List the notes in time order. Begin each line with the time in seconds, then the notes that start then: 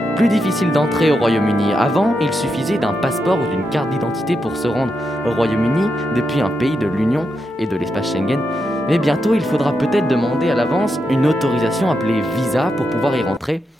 Already playing: A#1 D3 A#3 E5
0.01 C4
0.41 D3 A#3 D4 D5
0.81 A4
1.20 G1 D3 A#3 E4 G4
1.61 G4
2.00 D3 A#3 D4 A#4
2.42 E3
2.80 A1 F3 A3 F4 D5
3.22 D3 A4
3.62 C#3 A3 E4 G4
4.45 D2 D3 A3 D4 F4
7.37 A4
7.79 A1 A3 C4 E4
8.20 F4 D5
8.61 C2 G3 A3 E4
9.01 A3 C5
9.40 B1 G#3 B3 D4 B4
9.83 G#4
10.21 G#1 E3 E4 B4
10.63 D3
11.02 A1 C3 C4 A4
11.43 E3
11.81 C4 C5
12.60 D3 D4 E4 B4
13.02 C3